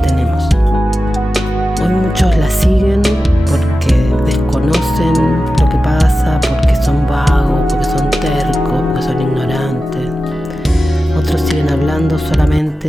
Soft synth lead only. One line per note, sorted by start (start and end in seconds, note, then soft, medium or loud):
0.00 0.53 F5 loud
0.52 1.18 G#5 loud
1.16 1.36 F#5 medium
1.37 2.23 F#5 loud
2.21 3.05 D#5 medium
4.74 5.60 A#5 loud
5.59 6.01 G#5 loud
6.01 6.45 F#5 loud
6.43 6.87 E5 loud
6.86 10.23 F#5 medium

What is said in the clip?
tenemos. Hoy muchos la siguen porque desconocen lo que pasa, porque son vagos, porque son tercos, porque son ignorantes. Otros siguen hablando solamente